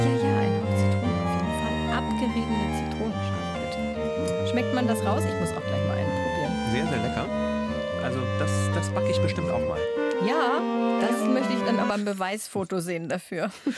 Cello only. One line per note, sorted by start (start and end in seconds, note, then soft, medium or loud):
0.00 0.21 A#2 loud
0.22 0.62 G#2 medium
0.63 1.03 G2 loud
1.04 1.47 F2 medium
1.45 2.10 D#2 medium
2.08 2.30 D2 medium
2.29 3.12 D#2 medium
3.13 3.36 G2 medium
3.34 3.56 F2 medium
3.55 3.75 D#2 medium
3.75 3.95 D2 medium
3.96 4.04 D#2 medium
4.17 4.37 F2 medium
4.37 4.45 G2 medium
4.58 4.78 G#2 medium
4.79 4.99 A2 medium
4.99 5.22 G2 medium
5.21 5.41 F#2 medium
5.42 5.50 E2 medium
5.62 6.05 G2 medium
6.04 6.26 F#2 medium
6.25 6.44 E2 medium
6.45 6.88 D2 medium
6.87 7.09 F2 medium
7.08 7.27 D#2 medium
7.28 7.68 D2 medium
7.69 7.77 D#2 medium
7.90 8.12 F2 medium
8.11 8.95 G2 medium
8.93 9.13 G#2 medium
9.14 9.34 G2 medium
9.35 9.54 F2 medium
9.55 9.63 D#2 medium